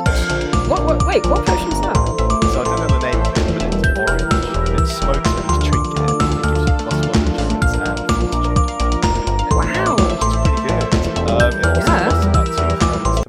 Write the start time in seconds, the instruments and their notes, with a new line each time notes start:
0.06 analog synth bass A#1, analog synth pad D4 F4 A#4, synth arpeggio sound D5, synth bell F6, kick, closed hi-hat, crash
0.18 synth arpeggio sound F3, closed hi-hat
0.29 analog synth bass A#1, synth arpeggio sound D3, closed hi-hat
0.41 closed hi-hat
0.53 analog synth bass A#1, synth arpeggio sound F3, synth bell D6, kick, snare, closed hi-hat
0.65 synth arpeggio sound D3, closed hi-hat
0.76 analog synth bass A#1, closed hi-hat
0.88 synth arpeggio sound F3, closed hi-hat
1.00 synth arpeggio sound D3, synth bell D6, kick, closed hi-hat
1.12 synth arpeggio sound D5, closed hi-hat
1.24 analog synth bass A#1, synth arpeggio sound F3, closed hi-hat
1.36 synth arpeggio sound D3, closed hi-hat
1.47 analog synth bass F1, synth arpeggio sound D5, synth bell A#5, kick, snare, clap, closed hi-hat
1.60 synth arpeggio sound F3, closed hi-hat
1.71 analog synth bass G1, synth arpeggio sound D3, closed hi-hat
1.83 synth arpeggio sound D5, closed hi-hat
1.95 analog synth bass A1, analog synth pad A3 A4 C5 E5, synth arpeggio sound A3, synth bell C6, kick, closed hi-hat
2.06 synth arpeggio sound E3, closed hi-hat
2.18 analog synth bass A1, synth arpeggio sound E5, closed hi-hat
2.30 synth arpeggio sound A3, synth bell D6, closed hi-hat
2.42 analog synth bass A1, synth arpeggio sound E3, synth bell D6, kick, snare, closed hi-hat
2.53 synth arpeggio sound E5, closed hi-hat
2.65 analog synth bass A1, synth arpeggio sound A3, synth bell C6, closed hi-hat
2.77 synth arpeggio sound E3, closed hi-hat
2.89 synth arpeggio sound E5, kick, closed hi-hat
3.01 synth arpeggio sound A3, closed hi-hat
3.13 analog synth bass A1, synth arpeggio sound E3, closed hi-hat
3.25 synth arpeggio sound E5, closed hi-hat
3.36 analog synth bass E1, synth arpeggio sound A3, kick, snare, clap, closed hi-hat
3.48 synth arpeggio sound E3, closed hi-hat
3.60 analog synth bass E1, analog synth pad E3 E4 G4 A#4, synth arpeggio sound E5, closed hi-hat
3.72 synth arpeggio sound G3, closed hi-hat
3.84 synth arpeggio sound E5, synth bell G6, kick, closed hi-hat
3.95 synth arpeggio sound G3, closed hi-hat
4.07 analog synth bass E1, synth arpeggio sound E3, synth bell F6, closed hi-hat
4.19 closed hi-hat
4.31 analog synth bass E1, synth arpeggio sound G3, synth bell E6, kick, snare, closed hi-hat
4.43 synth arpeggio sound E3, closed hi-hat
4.54 analog synth bass E1, closed hi-hat
4.66 synth arpeggio sound G3, closed hi-hat
4.78 synth arpeggio sound E3, synth bell E6, kick, closed hi-hat
4.90 synth arpeggio sound E5, closed hi-hat
5.02 analog synth bass E1, synth arpeggio sound G3, closed hi-hat
5.14 synth arpeggio sound E3, closed hi-hat
5.25 analog synth bass E1, synth arpeggio sound E5, synth bell C6, kick, snare, clap, closed hi-hat
5.37 synth arpeggio sound G3, closed hi-hat
5.49 analog synth bass D2, analog synth pad D3 D4 F4 A4, synth arpeggio sound F3, synth bell C6, closed hi-hat
5.61 synth arpeggio sound F5, closed hi-hat
5.73 synth arpeggio sound A3, synth bell D6, kick, closed hi-hat
5.85 synth arpeggio sound F3, closed hi-hat
5.96 analog synth bass D2, synth arpeggio sound F5, closed hi-hat
6.08 synth arpeggio sound A3, synth bell D6, closed hi-hat
6.20 analog synth bass D2, synth arpeggio sound F3, synth bell E6, kick, snare, closed hi-hat
6.32 synth arpeggio sound F5, closed hi-hat
6.43 analog synth bass D2, synth arpeggio sound A3, synth bell F6, closed hi-hat
6.55 synth arpeggio sound F3, closed hi-hat
6.67 synth arpeggio sound F5, kick, closed hi-hat
6.79 synth arpeggio sound A3, closed hi-hat
6.91 analog synth bass D2, synth arpeggio sound F3, closed hi-hat
7.03 synth arpeggio sound F5, closed hi-hat
7.14 analog synth bass D2, synth arpeggio sound A3, kick, snare, clap, closed hi-hat
7.26 synth arpeggio sound F3, closed hi-hat
7.38 analog synth bass A1, synth arpeggio sound F5, open hi-hat
7.50 synth arpeggio sound A3, closed hi-hat
7.62 analog synth bass A#1, analog synth pad A#4, synth arpeggio sound F5, synth bell F6, kick, closed hi-hat
7.74 synth arpeggio sound A#3, closed hi-hat
7.85 analog synth bass A#1, synth arpeggio sound F3, closed hi-hat
7.97 closed hi-hat
8.09 analog synth bass A#1, synth arpeggio sound A#3, synth bell D6, kick, snare, closed hi-hat
8.21 synth arpeggio sound F3, closed hi-hat
8.32 analog synth bass A#1, closed hi-hat
8.44 synth arpeggio sound A#3, closed hi-hat
8.56 synth arpeggio sound F3, synth bell D6, kick, closed hi-hat
8.68 synth arpeggio sound F5, closed hi-hat
8.80 analog synth bass A#1, synth arpeggio sound A#3, closed hi-hat
8.92 synth arpeggio sound F3, closed hi-hat
9.03 analog synth bass F1, synth arpeggio sound F5, synth bell A#5, kick, snare, clap, closed hi-hat
9.15 synth arpeggio sound A#3, closed hi-hat
9.27 analog synth bass G1, synth arpeggio sound F3, closed hi-hat
9.39 synth arpeggio sound F5, closed hi-hat
9.51 analog synth bass A1, synth arpeggio sound A3, analog synth pad A3 A4 C5 E5, synth bell C6, kick, closed hi-hat
9.62 synth arpeggio sound E3, closed hi-hat
9.74 analog synth bass A1, synth arpeggio sound E5, closed hi-hat
9.86 synth arpeggio sound A3, synth bell D6, closed hi-hat
9.98 analog synth bass A1, synth arpeggio sound E3, synth bell D6, kick, snare, closed hi-hat
10.10 synth arpeggio sound E5, closed hi-hat
10.21 analog synth bass A1, synth arpeggio sound A3, synth bell C6, closed hi-hat
10.33 synth arpeggio sound E3, closed hi-hat
10.45 synth arpeggio sound E5, kick, closed hi-hat
10.57 synth arpeggio sound A3, closed hi-hat
10.69 analog synth bass A1, synth arpeggio sound E3, closed hi-hat
10.81 synth arpeggio sound E5, closed hi-hat
10.92 analog synth bass E1, synth arpeggio sound A3, kick, snare, clap, closed hi-hat
11.04 synth arpeggio sound E3, closed hi-hat
11.16 analog synth bass E1, analog synth pad E3 E4 G4 A#4, synth arpeggio sound E5, closed hi-hat
11.28 synth arpeggio sound G3, closed hi-hat
11.40 synth arpeggio sound E5, synth bell G6, kick, closed hi-hat
11.52 synth arpeggio sound G3, closed hi-hat
11.63 analog synth bass E2, synth arpeggio sound E3, synth bell F6, closed hi-hat
11.75 closed hi-hat
11.87 analog synth bass E2, synth arpeggio sound G3, synth bell E6, kick, snare, closed hi-hat
11.98 synth arpeggio sound E3, closed hi-hat
12.10 analog synth bass E2, closed hi-hat
12.22 synth arpeggio sound G3, closed hi-hat
12.34 synth arpeggio sound E3, synth bell E6, kick, closed hi-hat
12.46 synth arpeggio sound E5, closed hi-hat
12.58 analog synth bass E2, synth arpeggio sound G3, closed hi-hat
12.70 synth arpeggio sound E3, closed hi-hat
12.81 analog synth bass E2, synth arpeggio sound E5, synth bell D6, kick, snare, clap, closed hi-hat
12.93 synth arpeggio sound G3, closed hi-hat
13.05 analog synth bass A1, synth arpeggio sound E3, analog synth pad A3 A4 C5 E5, synth bell C6, closed hi-hat
13.17 synth arpeggio sound E5, closed hi-hat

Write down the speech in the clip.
good. What? What? Wait, what potion's that? So I don't know the name of it, but it's orange. It smokes when you drink it, and it gives you plus one endurance and fortitude, Uh, Wow. which is pretty good. Um, it also Yeah. costs about two thrones to